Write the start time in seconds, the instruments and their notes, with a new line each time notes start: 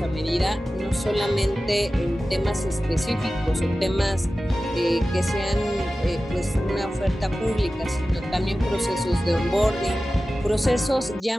Already playing: fingered electric bass C2, string section C#3 F#3 G#3 D#4, grand piano G#3 D#4 F#4 C5
0.01 muted clean electric guitar stroke, muted conga, low conga
0.13 fingered electric bass A1, muted clean electric guitar stroke, open hi-hat, low conga
0.27 clean electric guitar D#4 F#4 D#5, closed hi-hat
0.39 fingered electric bass A#1, string section C#3 A#3 C#4, grand piano A#3 G#4 C5 C#5, clean electric guitar C#4 G#4 C5, kick, closed hi-hat
0.53 muted clean electric guitar stroke, muted conga
0.66 fingered electric bass A#1, muted clean electric guitar stroke, closed hi-hat
0.79 clean electric guitar C#4 G#4 C5, closed hi-hat
0.92 string section C#4 C5 F5, muted clean electric guitar stroke, kick, snare, muted conga, high conga
1.05 fingered electric bass A#2, clean electric guitar C#4 G#4 C5, muted conga
1.15 string section C#4 C5 F5, clean electric guitar C#4, closed hi-hat, high conga, low conga
1.19 clean electric guitar G#4 C#5
1.31 fingered electric bass G#2, muted clean electric guitar stroke, closed hi-hat
1.42 muted clean electric guitar stroke, kick, closed hi-hat, muted conga
1.56 fingered electric bass A#2, clean electric guitar C#4 G#4 C5
1.68 muted clean electric guitar stroke, closed hi-hat, high conga
1.81 fingered electric bass A#1, muted clean electric guitar stroke, closed hi-hat
1.93 clean electric guitar C#4 G#4 C5, kick, snare, muted conga, high conga
2.06 fingered electric bass A#1, muted clean electric guitar stroke, closed hi-hat, muted conga, low conga
2.18 fingered electric bass F#1, grand piano A#3 G#4 C5 C#5, muted clean electric guitar stroke, open hi-hat, low conga
2.31 fingered electric bass G1, clean electric guitar C#4 G#4 C#5, closed hi-hat
2.44 fingered electric bass G#1, string section F#3 D#4, grand piano G#3 D#4 F#4 C5, clean electric guitar D#4 F#4 C5, kick, closed hi-hat
2.57 muted clean electric guitar stroke, closed hi-hat, muted conga
2.70 fingered electric bass G#1, muted clean electric guitar stroke, closed hi-hat
2.83 clean electric guitar D#4 F#4 C5, closed hi-hat
2.95 string section D#4 C5 F#5, muted clean electric guitar stroke, kick, snare, muted conga, high conga
3.09 fingered electric bass G#2, clean electric guitar D#4 F#4 C5, closed hi-hat
3.21 clean electric guitar D#4 F#4 D#5, string section D#4 C5 F#5, closed hi-hat, high conga, low conga
3.34 fingered electric bass G#1, muted clean electric guitar stroke, closed hi-hat
3.47 fingered electric bass F1, grand piano F3 C4 D#4 A4, string section F3 A#3, muted clean electric guitar stroke, kick, high tom, muted conga
3.56 grand piano A#4
3.60 fingered electric bass F2, clean electric guitar D#4 A#4 C5, muted conga
3.72 muted clean electric guitar stroke, mid tom, high conga
3.86 fingered electric bass A#1, muted clean electric guitar stroke
3.97 fingered electric bass F1, clean electric guitar D#4 A#4 C5, kick, mid tom, muted conga, high conga
4.11 muted clean electric guitar stroke, mid tom, muted conga, low conga
4.23 fingered electric bass A1, muted clean electric guitar stroke, floor tom, low conga
4.38 clean electric guitar D#4 A#4 D#5, floor tom
4.49 fingered electric bass A#1, grand piano A#2 G#3 C#4 C5, string section C#3 G#3 A#3 C#4 A#4 A#5, muted clean electric guitar stroke, kick, crash, muted conga
4.62 clean electric guitar C#4 G#4 C5, closed hi-hat, muted conga
4.76 clean electric guitar C#4 G#4 C5, closed hi-hat
4.89 fingered electric bass A#2, muted clean electric guitar stroke, closed hi-hat
5.01 fingered electric bass F2, string section G#4 G#5, muted clean electric guitar stroke, kick, snare, muted conga, high conga
5.14 muted clean electric guitar stroke, closed hi-hat, muted conga
5.26 fingered electric bass A#1, clean electric guitar C#4 G#4 C5, closed hi-hat, high conga, low conga
5.40 clean electric guitar C#4 G#4 C5, closed hi-hat
5.52 string section F4 F5, muted clean electric guitar stroke, kick, closed hi-hat, muted conga
5.66 muted clean electric guitar stroke, closed hi-hat, muted conga
5.78 fingered electric bass C#2, clean electric guitar C#4 G#4 C5, closed hi-hat, high conga
5.93 muted clean electric guitar stroke, closed hi-hat
6.03 muted clean electric guitar stroke, kick, snare, muted conga, high conga
6.17 fingered electric bass A#1, muted clean electric guitar stroke, closed hi-hat, muted conga, low conga
6.28 fingered electric bass F#1, clean electric guitar C#4 G#4 C5, open hi-hat, low conga
6.43 fingered electric bass G1, clean electric guitar C#4 G#4 C5, closed hi-hat
6.54 fingered electric bass G#1, string section F#3 D#4, grand piano G#3 D#4 F#4 C5, muted clean electric guitar stroke, kick, closed hi-hat
6.69 clean electric guitar D#4 F#4 C5, closed hi-hat
6.79 clean electric guitar D#4 F#4 C5, closed hi-hat
6.94 fingered electric bass A#1, muted clean electric guitar stroke, closed hi-hat
7.06 muted clean electric guitar stroke, kick, snare, muted conga, high conga
7.19 fingered electric bass G#1, muted clean electric guitar stroke, closed hi-hat, muted conga
7.32 clean electric guitar D#4 F#4 C5, closed hi-hat, high conga, low conga
7.45 fingered electric bass A#1, clean electric guitar D#4 F#4 C5, closed hi-hat
7.58 muted clean electric guitar stroke, kick, closed hi-hat
7.72 muted clean electric guitar stroke, closed hi-hat
7.83 fingered electric bass C2, clean electric guitar D#4 F#4 C5, closed hi-hat, high conga
7.98 muted clean electric guitar stroke, closed hi-hat
8.10 muted clean electric guitar stroke, kick, snare, high conga
8.22 clean electric guitar D#4 F#4 C5, snare, closed hi-hat, low conga
8.34 fingered electric bass A1, grand piano G#3 D#4 F#4 G#4, muted clean electric guitar stroke, open hi-hat, low conga
8.49 muted clean electric guitar stroke, closed hi-hat
8.60 fingered electric bass A#1, string section G#3 A#3 C#4 A#4 A#5, grand piano A#3 G#4 C5 C#5, muted clean electric guitar stroke, kick, closed hi-hat, muted conga
8.75 clean electric guitar C#4 G#4 C5, closed hi-hat, muted conga
8.86 clean electric guitar C#4 G#4 C5, closed hi-hat
8.99 fingered electric bass A#2, muted clean electric guitar stroke, closed hi-hat
9.11 fingered electric bass F2, string section G#4 G#5, muted clean electric guitar stroke, kick, snare, high conga
9.26 muted clean electric guitar stroke, closed hi-hat, muted conga
9.37 fingered electric bass A#1, clean electric guitar C#4 G#4 C5, closed hi-hat, high conga, low conga
9.52 clean electric guitar C#4 G#4 C5, closed hi-hat
9.62 string section F4 F5, muted clean electric guitar stroke, kick, closed hi-hat, muted conga
9.76 muted clean electric guitar stroke, closed hi-hat
9.87 fingered electric bass C#2, clean electric guitar C#4 G#4 C5, closed hi-hat, high conga
10.02 muted clean electric guitar stroke, closed hi-hat
10.14 muted clean electric guitar stroke, kick, snare, high conga
10.27 fingered electric bass A#1, clean electric guitar C#4 G#4 C5, snare, closed hi-hat, muted conga, low conga
10.39 fingered electric bass F#1, muted clean electric guitar stroke, open hi-hat, low conga
10.52 fingered electric bass G1, muted clean electric guitar stroke, closed hi-hat
10.64 fingered electric bass G#1, string section F#3 D#4, grand piano G#3 D#4 F#4 C5, clean electric guitar C5, kick, snare, crash
10.68 clean electric guitar D#4 F#4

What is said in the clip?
a medida, no solamente en temas específicos o temas eh, que sean eh, pues una oferta pública, sino también procesos de onboarding, procesos ya